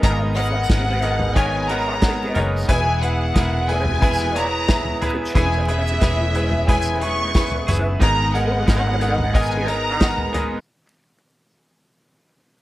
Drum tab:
HH |x-x-x-x-x-x-x-x-|x-x-x-x-x-x-x-x-|x-x-x-x-x-x-x-x-|x-x-x-x-x-x-x-x-|
SD |----o-------o---|----o----o--o---|----o-------o---|----o-------o---|
FT |-------o------o-|-------o-----oo-|-------o-----oo-|-------o-----oo-|
BD |o---o---o---o---|o---o---o---o---|o---o---o---o---|o---o---o---o---|